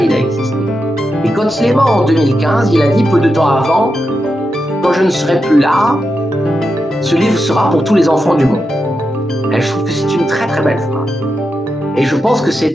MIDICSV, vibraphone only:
0, 0, Header, 1, 2, 480
1, 0, Start_track
1, 0, Tempo, 594059
1, 1265, Time_signature, 3, 2, 24, 8
1, 10248, End_track
2, 0, Start_track
2, 0, Title_t, "Vibraphone"
2, 0, Program_c, 0, 11
2, 0, Note_on_c, 0, 79, 76
2, 55, Note_on_c, 0, 72, 81
2, 100, Note_off_c, 0, 79, 0
2, 170, Note_on_c, 0, 69, 85
2, 217, Note_off_c, 0, 72, 0
2, 304, Note_on_c, 0, 72, 69
2, 336, Note_off_c, 0, 69, 0
2, 424, Note_on_c, 0, 67, 68
2, 460, Note_off_c, 0, 72, 0
2, 539, Note_on_c, 0, 76, 95
2, 581, Note_off_c, 0, 67, 0
2, 667, Note_on_c, 0, 69, 71
2, 699, Note_off_c, 0, 76, 0
2, 788, Note_on_c, 0, 74, 79
2, 822, Note_off_c, 0, 69, 0
2, 907, Note_on_c, 0, 79, 81
2, 942, Note_off_c, 0, 74, 0
2, 1027, Note_on_c, 0, 74, 68
2, 1062, Note_off_c, 0, 79, 0
2, 1147, Note_on_c, 0, 76, 72
2, 1182, Note_off_c, 0, 74, 0
2, 1275, Note_on_c, 0, 72, 86
2, 1302, Note_off_c, 0, 76, 0
2, 1392, Note_on_c, 0, 81, 71
2, 1424, Note_off_c, 0, 72, 0
2, 1514, Note_on_c, 0, 72, 82
2, 1544, Note_off_c, 0, 81, 0
2, 1630, Note_on_c, 0, 69, 84
2, 1664, Note_off_c, 0, 72, 0
2, 1743, Note_on_c, 0, 72, 69
2, 1783, Note_off_c, 0, 69, 0
2, 1862, Note_on_c, 0, 67, 66
2, 1900, Note_off_c, 0, 72, 0
2, 1977, Note_on_c, 0, 79, 83
2, 2020, Note_off_c, 0, 67, 0
2, 2101, Note_on_c, 0, 69, 73
2, 2138, Note_off_c, 0, 79, 0
2, 2230, Note_on_c, 0, 74, 76
2, 2260, Note_off_c, 0, 69, 0
2, 2355, Note_on_c, 0, 81, 82
2, 2383, Note_off_c, 0, 74, 0
2, 2466, Note_on_c, 0, 74, 69
2, 2504, Note_off_c, 0, 81, 0
2, 2586, Note_on_c, 0, 79, 62
2, 2621, Note_off_c, 0, 74, 0
2, 2714, Note_on_c, 0, 72, 98
2, 2741, Note_off_c, 0, 79, 0
2, 2832, Note_on_c, 0, 81, 71
2, 2864, Note_off_c, 0, 72, 0
2, 2961, Note_on_c, 0, 72, 77
2, 2984, Note_off_c, 0, 81, 0
2, 3080, Note_on_c, 0, 69, 89
2, 3107, Note_off_c, 0, 72, 0
2, 3199, Note_on_c, 0, 72, 70
2, 3226, Note_off_c, 0, 69, 0
2, 3323, Note_on_c, 0, 67, 80
2, 3346, Note_off_c, 0, 72, 0
2, 3441, Note_on_c, 0, 79, 92
2, 3467, Note_off_c, 0, 67, 0
2, 3553, Note_on_c, 0, 69, 75
2, 3587, Note_off_c, 0, 79, 0
2, 3670, Note_on_c, 0, 74, 71
2, 3704, Note_off_c, 0, 69, 0
2, 3798, Note_on_c, 0, 81, 87
2, 3823, Note_off_c, 0, 74, 0
2, 3924, Note_on_c, 0, 74, 77
2, 3945, Note_off_c, 0, 81, 0
2, 4033, Note_on_c, 0, 79, 66
2, 4067, Note_off_c, 0, 74, 0
2, 4158, Note_on_c, 0, 72, 90
2, 4184, Note_off_c, 0, 79, 0
2, 4275, Note_on_c, 0, 79, 75
2, 4306, Note_off_c, 0, 72, 0
2, 4396, Note_on_c, 0, 72, 80
2, 4424, Note_off_c, 0, 79, 0
2, 4513, Note_on_c, 0, 69, 81
2, 4545, Note_off_c, 0, 72, 0
2, 4627, Note_on_c, 0, 72, 71
2, 4664, Note_off_c, 0, 69, 0
2, 4753, Note_on_c, 0, 67, 84
2, 4782, Note_off_c, 0, 72, 0
2, 4865, Note_on_c, 0, 76, 93
2, 4904, Note_off_c, 0, 67, 0
2, 4986, Note_on_c, 0, 69, 84
2, 5021, Note_off_c, 0, 76, 0
2, 5109, Note_on_c, 0, 74, 75
2, 5142, Note_off_c, 0, 69, 0
2, 5222, Note_on_c, 0, 79, 77
2, 5262, Note_off_c, 0, 74, 0
2, 5348, Note_on_c, 0, 74, 76
2, 5380, Note_off_c, 0, 79, 0
2, 5467, Note_on_c, 0, 76, 67
2, 5502, Note_off_c, 0, 74, 0
2, 5595, Note_on_c, 0, 72, 94
2, 5622, Note_off_c, 0, 76, 0
2, 5718, Note_on_c, 0, 79, 72
2, 5744, Note_off_c, 0, 72, 0
2, 5835, Note_on_c, 0, 72, 77
2, 5866, Note_off_c, 0, 79, 0
2, 5951, Note_on_c, 0, 69, 82
2, 5984, Note_off_c, 0, 72, 0
2, 6068, Note_on_c, 0, 72, 75
2, 6103, Note_off_c, 0, 69, 0
2, 6195, Note_on_c, 0, 67, 79
2, 6222, Note_off_c, 0, 72, 0
2, 6310, Note_on_c, 0, 76, 100
2, 6345, Note_off_c, 0, 67, 0
2, 6430, Note_on_c, 0, 69, 78
2, 6463, Note_off_c, 0, 76, 0
2, 6558, Note_on_c, 0, 74, 75
2, 6583, Note_off_c, 0, 69, 0
2, 6667, Note_on_c, 0, 79, 83
2, 6705, Note_off_c, 0, 74, 0
2, 6796, Note_on_c, 0, 74, 69
2, 6822, Note_off_c, 0, 79, 0
2, 6913, Note_on_c, 0, 76, 70
2, 6945, Note_off_c, 0, 74, 0
2, 7025, Note_on_c, 0, 72, 95
2, 7064, Note_off_c, 0, 76, 0
2, 7137, Note_on_c, 0, 81, 75
2, 7181, Note_off_c, 0, 72, 0
2, 7258, Note_on_c, 0, 72, 81
2, 7298, Note_off_c, 0, 81, 0
2, 7375, Note_on_c, 0, 69, 88
2, 7418, Note_off_c, 0, 72, 0
2, 7502, Note_on_c, 0, 72, 72
2, 7538, Note_off_c, 0, 69, 0
2, 7615, Note_on_c, 0, 67, 79
2, 7660, Note_off_c, 0, 72, 0
2, 7732, Note_on_c, 0, 79, 87
2, 7778, Note_off_c, 0, 67, 0
2, 7860, Note_on_c, 0, 69, 82
2, 7896, Note_off_c, 0, 79, 0
2, 7971, Note_on_c, 0, 74, 70
2, 8019, Note_off_c, 0, 69, 0
2, 8092, Note_on_c, 0, 81, 81
2, 8136, Note_off_c, 0, 74, 0
2, 8213, Note_on_c, 0, 74, 79
2, 8256, Note_off_c, 0, 81, 0
2, 8349, Note_on_c, 0, 79, 70
2, 8377, Note_off_c, 0, 74, 0
2, 8467, Note_on_c, 0, 72, 95
2, 8502, Note_off_c, 0, 79, 0
2, 8590, Note_on_c, 0, 81, 75
2, 8622, Note_off_c, 0, 72, 0
2, 8710, Note_on_c, 0, 72, 80
2, 8743, Note_off_c, 0, 81, 0
2, 8824, Note_on_c, 0, 69, 79
2, 8863, Note_off_c, 0, 72, 0
2, 8941, Note_on_c, 0, 72, 69
2, 8981, Note_off_c, 0, 69, 0
2, 9071, Note_on_c, 0, 67, 70
2, 9100, Note_off_c, 0, 72, 0
2, 9190, Note_on_c, 0, 79, 91
2, 9223, Note_off_c, 0, 67, 0
2, 9313, Note_on_c, 0, 69, 68
2, 9343, Note_off_c, 0, 79, 0
2, 9437, Note_on_c, 0, 74, 69
2, 9464, Note_off_c, 0, 69, 0
2, 9560, Note_on_c, 0, 81, 74
2, 9585, Note_off_c, 0, 74, 0
2, 9673, Note_on_c, 0, 74, 63
2, 9706, Note_off_c, 0, 81, 0
2, 9797, Note_on_c, 0, 79, 60
2, 9824, Note_off_c, 0, 74, 0
2, 9911, Note_on_c, 0, 72, 87
2, 9945, Note_off_c, 0, 79, 0
2, 10037, Note_on_c, 0, 79, 60
2, 10063, Note_off_c, 0, 72, 0
2, 10157, Note_on_c, 0, 72, 70
2, 10185, Note_off_c, 0, 79, 0
2, 10248, Note_off_c, 0, 72, 0
2, 10248, End_track
0, 0, End_of_file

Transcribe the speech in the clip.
il a existé. Et quand il est mort en 2015, il a dit peu de temps avant, quand je ne serai plus là, ce livre sera pour tous les enfants du monde. Et je trouve que c'est une très très belle phrase. Et je pense que c'est